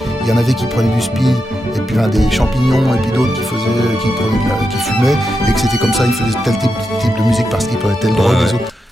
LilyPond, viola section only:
\new Staff \with { instrumentName = "Viola section" } { \time 4/4 \key d \major \tempo 4 = 112 a16 <a fis'>16 <a d'>16 a16 <a fis'>16 <a d'>16 a16 <a fis'>16 a16 <a fis'>16 r16 a16 <a fis'>16 <a d'>16 a16 <a fis'>16 | a16 <a fis'>16 <a cis'>16 a16 <a fis'>16 <a cis'>16 a16 <a fis'>16 a16 <a fis'>16 r16 a16 <a fis'>16 <a d'>16 a16 <a fis'>16 | <g b>16 <b d'>16 b16 <g b>16 <b d'>16 b16 <g b>16 <b d'>16 <g b>16 <b e'>16 r16 <g b>16 <b e'>16 b16 <g b>16 <b e'>16 | a16 <a e'>16 <a cis'>16 a16 <a e'>16 <a cis'>16 a16 <a e'>16 a16 <a fis'>16 r16 a16 <a g'>16 <a e'>16 <a cis'>16 <a g'>16 | }